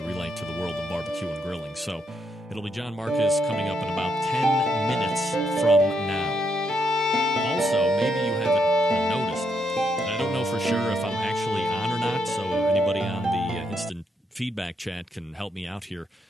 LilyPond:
<<
  \new Staff \with { instrumentName = "Nylon-string guitar" } { \time 3/4 \key d \minor \tempo 4 = 66 << { r2. | d''8 e''8 f''8 g''16 e''16 f''16 e''16 c''16 d''16 | e''4. f''16 e''16 d''8 c''8 | d''8 e''8 f''8 g''16 e''16 f''8 e''8 |
a'4 bes'16 cis''16 d''16 e''16 f''16 g''16 f''16 e''16 | } \\ { a,4 <e d'>4 <a, e cis'>4 | d8 f8 f'8 d'8 f8 d'8 | d8 g8 g'8 c'8 g8 c'8 | f,8 a8 a'8 c''8 g,8 <g bes>8 |
a,8 f8 f'8 d'8 a,8 <e cis'>8 | } >> }
  \new Staff \with { instrumentName = "Violin" } { \time 3/4 \key d \minor d''2 r4 | a'2. | g'4 a'4 bes'4 | a'4 c''4 bes'4 |
a'2~ a'8 r8 | }
>>